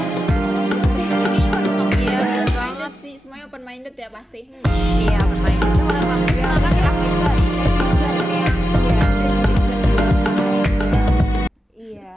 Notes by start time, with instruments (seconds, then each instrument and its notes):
Already playing: tine electric piano F3 D#4 G#4 D5 D#5 F5 G5, string section F3 G#3 C4 F4 G#4
0.02 shaker
0.16 high bongo, shaker
0.28 tine electric piano G3 D4 A4 F5, string section G3 A#3 G4, kick, low conga, shaker
0.36 tine electric piano A#4
0.44 shaker
0.56 shaker
0.71 cross-stick, low bongo, shaker
0.83 kick, high bongo, shaker
0.99 shaker
1.10 tine electric piano G3 D4 A#4 F5, shaker
1.25 cross-stick, low bongo, shaker
1.38 kick, low conga, shaker
1.53 cross-stick, shaker
1.65 tine electric piano G3 D4 A#4 E5, low bongo, shaker
1.80 shaker
1.92 kick, clap, high bongo, low conga, shaker
2.08 cross-stick, shaker
2.19 string section F#3 G#3 B3 D#4 G#4, tine electric piano G#3 D#4 B4 F#5, shaker
2.35 high bongo, shaker
2.47 kick, snare
4.64 log drum bass F1, string section D#3 F3 G#3 C4 F4, tine electric piano F3 D#4 G#4 F5, kick, crash, impact, low conga, shaker
4.80 shaker
4.92 shaker
5.08 log drum bass F1, cross-stick, shaker
5.20 kick, high bongo, shaker
5.35 shaker
5.47 log drum bass G#1, shaker
5.61 tine electric piano F3 D#4 G#4 G#5, cross-stick, low bongo, shaker
5.75 kick, low conga, shaker
5.90 cross-stick, shaker
6.01 tine electric piano F3 D#4 G#4 F5, low bongo, shaker
6.16 shaker
6.28 log drum bass F1, kick, clap, high bongo, low conga, shaker
6.44 cross-stick, shaker
6.56 log drum bass F1, shaker
6.71 log drum bass G#1, high bongo, shaker
6.83 log drum bass F1, tine electric piano F3 D#4 G#4 F5, string section D5, kick, low conga, shaker
6.98 shaker
7.11 shaker
7.26 log drum bass G#1, cross-stick, shaker
7.38 kick, high bongo, shaker
7.53 shaker
7.65 log drum bass F1, shaker
7.79 tine electric piano F3 D#4 G#4 G5, cross-stick, low bongo, shaker
7.92 kick, low conga, shaker
8.08 shaker
8.19 tine electric piano F3 D#4 G4 F5, cross-stick, low bongo, shaker
8.27 tine electric piano G#4
8.35 shaker
8.46 log drum bass F1, kick, clap, high bongo, low conga, shaker
8.62 shaker
8.74 log drum bass F1, tine electric piano F3 D#4 G#4 F5, shaker
8.89 log drum bass G#1, high bongo, shaker
9.01 log drum bass G1, string section D3 G3 A#3, tine electric piano G3 D4 A#4 F5, kick, low conga, shaker
9.17 shaker
9.29 shaker
9.44 log drum bass G1, cross-stick, shaker
9.56 kick, high bongo, shaker
9.72 shaker
9.83 log drum bass G#1, shaker
9.98 tine electric piano G3 D4 A#4 F5, cross-stick, low bongo, shaker
10.11 kick, low conga, shaker
10.26 cross-stick, shaker
10.37 tine electric piano G3 D4 A#4 D5, low bongo, shaker
10.53 shaker
10.65 log drum bass G1, kick, clap, high bongo, low conga, shaker
10.81 cross-stick, shaker
10.92 log drum bass G#1, string section D#3 F#3 G#3 B3 F#4, tine electric piano G#3 D#4 B4 F#5, shaker
11.07 log drum bass A#1, high bongo, shaker
11.20 log drum bass G#1, kick, low conga, shaker
11.35 high bongo, shaker